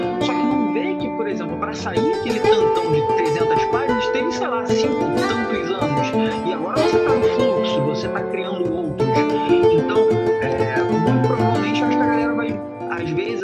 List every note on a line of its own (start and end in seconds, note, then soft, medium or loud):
0.00 0.48 D2 medium
0.00 1.96 F#3 soft
0.00 0.21 F4 medium
0.21 1.64 D4 loud
0.51 0.96 D2 medium
1.00 1.44 D2 medium
1.31 1.96 A3 soft
1.49 1.78 E2 medium
1.79 1.95 F#2 medium
1.95 2.40 G2 medium
1.95 2.13 A4 loud
2.13 2.30 G4 medium
2.27 3.85 B3 soft
2.27 2.43 A4 loud
2.42 2.88 G2 medium
2.42 2.60 A4 loud
2.61 2.75 G4 medium
2.75 2.91 A4 medium
2.92 3.36 G2 medium
2.92 3.08 A4 medium
3.09 3.25 G4 medium
3.25 3.39 A4 loud
3.39 3.84 G2 medium
3.39 3.56 A4 loud
3.56 3.72 G4 medium
3.71 3.86 F4 soft
3.71 3.88 A4 medium
3.88 4.32 G2 medium
3.88 4.36 B4 loud
4.19 5.14 B3 soft
4.35 4.80 G2 medium
4.69 4.84 A3 loud
4.83 5.28 G2 medium
4.83 4.99 D4 medium
5.01 5.16 F4 medium
5.15 5.77 B3 soft
5.15 5.80 G4 medium
5.30 5.75 G2 medium
5.79 6.23 D2 medium
5.79 5.96 D4 loud
5.97 6.12 C4 medium
6.13 6.28 A3 medium
6.26 6.71 D2 medium
6.30 6.60 C4 loud
6.75 7.20 D2 medium
6.75 6.91 F4 medium
6.75 6.92 A4 loud
6.92 7.07 F4 loud
6.92 7.07 A4 medium
7.07 8.02 F#3 soft
7.07 7.15 A4 medium
7.07 7.22 C5 loud
7.22 7.67 D2 medium
7.22 7.27 A4 medium
7.22 7.38 C5 loud
7.39 8.35 C5 loud
7.56 8.97 A3 soft
7.71 8.15 D2 medium
8.03 9.45 F#3 soft
8.17 8.62 D2 medium
8.65 9.10 D2 medium
8.98 9.46 A3 soft
8.98 9.15 A4 loud
9.14 9.58 D2 medium
9.14 9.31 D4 loud
9.32 9.47 A4 medium
9.46 9.62 F#3 soft
9.46 9.63 F4 medium
9.62 10.06 A2 medium
9.62 9.78 A4 loud
9.78 9.94 C4 medium
9.95 10.10 A4 medium
10.10 10.54 A2 medium
10.10 10.26 F4 medium
10.26 10.42 A4 loud
10.42 10.58 C4 medium
10.58 11.02 A2 medium
10.58 10.75 A4 medium
10.76 10.91 F4 medium
10.89 11.05 A3 soft
10.89 11.07 A4 loud
11.06 11.37 B2 medium
11.06 11.22 C4 loud
11.24 11.38 A4 loud
11.37 11.53 A2 medium
11.37 11.54 F4 loud
11.54 11.98 G2 medium
11.54 12.50 D4 loud
11.86 13.40 B3 soft
12.03 12.47 G2 medium
12.49 12.93 G2 medium
12.80 13.40 F4 soft
12.97 13.40 G2 medium
13.28 13.40 G4 soft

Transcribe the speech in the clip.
Só que não vê que, por exemplo, para sair aquele tantão de 300 páginas, teve, sei lá, cinco tantos anos. E agora você está no fluxo, você está criando outros. Então, é, muito provavelmente acho que a galera vai às vezes